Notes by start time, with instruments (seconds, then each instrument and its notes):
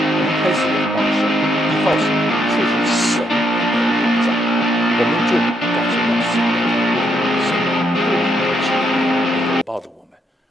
Already playing: overdriven electric guitar G#2 D#3 G#3
0.00 overdriven electric guitar C4 D#4
0.27 overdriven electric guitar D#3 G#3 C4 D#4
0.55 overdriven electric guitar G#2 D#3 G#3 C4 D#4
0.69 overdriven electric guitar G#3 C4 D#4
0.85 muted overdriven electric guitar stroke
0.97 overdriven electric guitar G#3 C4 D#4
1.28 overdriven electric guitar G#3 C4 D#4
1.42 overdriven electric guitar D#3 G#3 C4 D#4
1.56 overdriven electric guitar G#3 C4 D#4
1.70 overdriven electric guitar G#2 D#3 G#3 C4 D#4
1.85 overdriven electric guitar G#3 C4 D#4
2.00 overdriven electric guitar D#3 G#3 C4 D#4
2.29 overdriven electric guitar A#2 F3 A#3 D4
2.59 overdriven electric guitar A#2 F3 A#3 D4
2.87 overdriven electric guitar A#2 F3 A#3 D4
3.02 overdriven electric guitar F3 A#3 D4
3.17 muted overdriven electric guitar stroke
3.30 overdriven electric guitar F3 A#3 D4
3.60 overdriven electric guitar F3 A#3 D4
3.73 overdriven electric guitar A#2 F3 A#3 D4
3.89 overdriven electric guitar F3 A#3 D4
4.04 overdriven electric guitar A#2 F3 A#3 D4
4.17 overdriven electric guitar F3 A#3 D4
4.31 overdriven electric guitar A#2 F3 A#3 D4
4.61 overdriven electric guitar A#2 F3 A#3 D4
4.90 overdriven electric guitar A#2 F3 A#3 D4
5.19 overdriven electric guitar A#2 F3 A#3 D4
5.34 overdriven electric guitar F3 A#3 D4
5.48 muted overdriven electric guitar stroke
5.62 overdriven electric guitar F3 A#3 D4
5.91 overdriven electric guitar F3 A#3 D4
6.06 overdriven electric guitar A#2 F3 A#3 D4
6.20 overdriven electric guitar F3 A#3 D4
6.34 overdriven electric guitar A#2 F3 A#3 D4
6.49 overdriven electric guitar F3 A#3 D4
6.64 overdriven electric guitar A#2 F3 A#3 D4
6.94 overdriven electric guitar F2 C3 F3 G#3 C4
7.23 overdriven electric guitar C3 F3 G#3 C4
7.52 overdriven electric guitar F2 C3 F3 G#3 C4
7.66 overdriven electric guitar F3 G#3 C4
7.81 muted overdriven electric guitar stroke
7.95 overdriven electric guitar F3 G#3 C4
8.24 overdriven electric guitar F3 G#3 C4
8.38 overdriven electric guitar C3 F3 G#3 C4
8.53 overdriven electric guitar F3 G#3 C4
8.67 overdriven electric guitar F2 C3 F3 G#3 C4
8.81 overdriven electric guitar F3 G#3 C4
8.96 overdriven electric guitar C3 F3 G#3 C4
9.23 overdriven electric guitar F2 C3 F3 G#3 C4
9.53 overdriven electric guitar C3 F3 G#3 C4